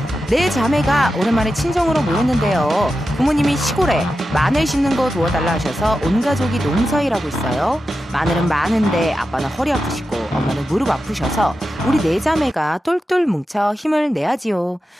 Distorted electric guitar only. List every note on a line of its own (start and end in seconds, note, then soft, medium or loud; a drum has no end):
0.03 muted distorted electric guitar stroke medium
0.12 0.20 D2 medium
0.21 muted distorted electric guitar stroke medium
0.40 0.75 G2 loud
0.77 0.84 D2 loud
0.85 1.03 D2 loud
1.03 1.11 F2 loud
1.12 muted distorted electric guitar stroke medium
1.32 1.38 D2 medium
1.39 1.48 C3 loud
1.50 muted distorted electric guitar stroke medium
1.57 1.67 D2 medium
1.69 muted distorted electric guitar stroke medium
1.87 1.95 D2 medium
1.96 2.05 D2 medium
2.06 2.22 D2 loud
2.24 2.32 D2 medium
2.33 2.51 D2 loud
2.52 2.60 F2 loud
2.63 muted distorted electric guitar stroke medium
2.81 2.89 D2 medium
2.91 2.98 C3 loud
3.01 muted distorted electric guitar stroke medium
3.09 3.17 D2 medium
3.19 muted distorted electric guitar stroke medium
3.38 3.45 D2 medium
3.47 3.52 D2 medium
3.54 3.71 D2 loud
3.73 3.80 D2 medium
3.82 3.99 D2 loud
4.00 4.09 F2 loud
4.11 muted distorted electric guitar stroke medium
4.32 4.39 D2 medium
4.40 4.47 C3 loud
4.48 muted distorted electric guitar stroke medium
4.57 4.66 D2 medium
4.68 muted distorted electric guitar stroke medium
4.86 5.20 G2 loud
5.21 5.29 D2 loud
5.31 5.48 D2 loud
5.49 5.57 F2 loud
5.59 muted distorted electric guitar stroke medium
5.78 5.86 D2 medium
5.87 5.94 C3 loud
5.95 muted distorted electric guitar stroke medium
6.05 6.13 D2 medium
6.14 muted distorted electric guitar stroke medium
6.29 6.67 G2 loud
6.68 6.76 D2 loud
6.77 6.92 D2 medium
6.77 6.93 A2 medium
6.77 6.93 D3 loud
7.33 7.48 D2 medium
7.33 7.49 A2 loud
7.33 7.49 D3 loud
8.25 8.40 D2 medium
8.25 8.41 A2 medium
8.25 8.41 D3 loud
8.83 8.97 D2 loud
8.83 8.97 A2 medium
8.83 8.98 D3 loud
9.75 9.90 D2 loud
9.75 9.90 A2 loud
9.75 9.90 D3 medium
10.31 10.46 D2 medium
10.31 10.46 A2 medium
10.31 10.46 D3 medium
11.23 11.38 D2 medium
11.23 11.39 A2 loud
11.23 11.39 D3 loud
11.79 11.94 D2 medium
11.79 11.94 A2 loud
11.79 11.94 D3 loud